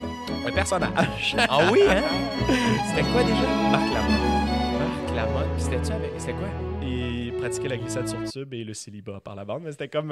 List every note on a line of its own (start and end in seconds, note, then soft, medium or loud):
0.00 0.09 E2 medium
0.00 0.10 G#3 medium
0.00 0.27 B3 medium
0.00 0.10 B3 medium
0.00 0.10 E4 medium
0.00 0.09 D5 medium
0.00 0.28 B5 medium
0.27 0.36 E2 medium
0.27 0.36 G#3 medium
0.27 0.36 B3 medium
0.27 0.67 C#4 medium
0.27 0.36 E4 medium
0.27 0.36 D5 medium
0.27 0.67 C#6 medium
0.53 0.62 E2 medium
0.53 0.62 G#3 medium
0.53 0.62 B3 medium
0.53 0.61 E4 medium
0.53 0.62 D5 medium
0.66 0.79 B3 medium
0.66 0.74 B5 medium
0.79 0.88 A1 medium
0.79 0.93 F#3 medium
0.79 0.88 A3 medium
0.79 0.88 C#4 medium
0.79 0.89 E4 medium
0.79 0.89 C#5 medium
0.79 0.86 F#5 loud
0.93 1.33 G#3 medium
0.93 1.33 G#5 medium
1.06 1.14 A1 medium
1.06 1.15 A3 medium
1.06 1.15 C#4 medium
1.06 1.14 E4 medium
1.06 1.15 C#5 medium
1.32 1.41 A1 medium
1.32 1.71 A3 medium
1.32 1.41 A3 medium
1.32 1.41 C#4 medium
1.32 1.41 E4 medium
1.32 1.40 C#5 medium
1.32 1.73 A5 loud
1.59 1.67 A1 medium
1.59 1.68 A3 medium
1.59 1.68 C#4 medium
1.59 1.68 E4 medium
1.59 1.68 C#5 medium
1.72 1.85 C#4 medium
1.72 1.86 C#6 loud
1.85 1.94 B1 medium
1.85 1.94 G#3 medium
1.85 1.90 D4 loud
1.85 1.93 D4 medium
1.85 1.94 E4 medium
1.85 1.94 E5 medium
1.85 1.92 D6 loud
1.98 2.37 C#4 loud
1.98 2.29 C#6 loud
2.11 2.20 B1 medium
2.11 2.19 G#3 medium
2.11 2.19 D4 medium
2.11 2.20 E4 medium
2.11 2.21 E5 medium
2.31 2.37 C#6 medium
2.37 2.46 B1 loud
2.37 2.46 G#3 medium
2.37 2.76 B3 medium
2.37 2.46 D4 medium
2.37 2.46 E4 medium
2.37 2.46 E5 medium
2.37 2.77 B5 loud
2.64 2.72 B1 medium
2.64 2.72 G#3 medium
2.64 2.72 D4 medium
2.64 2.72 E4 medium
2.64 2.72 E5 medium
2.76 2.89 G#3 loud
2.76 2.90 G#5 loud
2.90 3.90 C#2 loud
2.90 3.03 E3 loud
2.90 3.90 A3 medium
2.90 3.90 C#4 medium
2.90 3.90 E4 loud
2.90 3.90 E5 medium
2.90 3.03 E5 loud
3.02 3.42 F#3 loud
3.02 3.40 F#5 loud
3.41 3.80 G#3 medium
3.41 3.81 G#5 loud
3.81 3.94 A3 loud
3.81 3.94 A5 loud
3.94 5.03 D2 loud
3.94 4.46 F#3 medium
3.94 4.46 B3 medium
3.94 4.08 B3 loud
3.94 4.46 D4 medium
3.94 4.47 B4 medium
3.94 4.07 B5 loud
4.08 4.13 A3 medium
4.08 4.20 A5 loud
4.20 4.47 G#3 loud
4.20 4.46 G#5 loud
4.47 5.02 F#3 medium
4.47 4.74 F#3 medium
4.47 5.01 B3 medium
4.47 5.02 D4 medium
4.47 5.02 B4 medium
4.47 4.75 F#5 loud
4.74 5.02 D3 medium
4.74 5.03 D5 loud
5.02 6.14 E2 medium
5.02 5.59 C#3 medium
5.02 5.59 E3 medium
5.02 5.58 B3 medium
5.02 5.57 B3 medium
5.02 5.58 A4 medium
5.02 5.59 C#5 loud
5.59 7.01 B2 medium
5.59 5.72 C#3 medium
5.59 6.14 B3 medium
5.59 6.15 A4 medium
5.59 7.01 B4 medium
5.73 6.16 D3 medium
6.15 7.06 E2 medium
6.15 6.57 E3 medium
6.15 7.06 B3 medium
6.15 7.08 G#4 medium
6.59 6.73 F#3 medium
6.72 6.86 G#3 medium
6.86 7.00 F#3 medium
7.01 7.09 E4 medium
7.28 8.31 A1 soft
7.28 8.31 A2 medium
7.28 7.81 F#4 medium
7.28 7.41 A4 soft
7.28 7.36 E5 soft
7.28 7.41 E5 soft
7.41 7.55 C#5 soft
7.41 7.55 A5 soft
7.55 7.68 A4 soft
7.55 8.31 C#5 soft
7.55 7.69 E5 soft
7.67 7.82 C#5 soft
7.67 7.82 A5 soft
7.81 8.31 E4 medium
7.81 7.94 A4 soft
7.81 7.94 E5 soft
7.96 8.09 C#5 soft
7.96 8.09 A5 soft
8.09 8.22 A4 soft
8.09 8.22 E5 soft
8.22 8.31 C#5 soft
8.22 8.31 A5 soft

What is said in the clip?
un personnage. Ah oui, hein? C'était quoi déjà? Marc Lamotte. Marc Lamotte. Puis c'était-tu avec. C'était quoi? Il pratiquait la glissade sur tube et le célibat par la bande, mais c'était comme.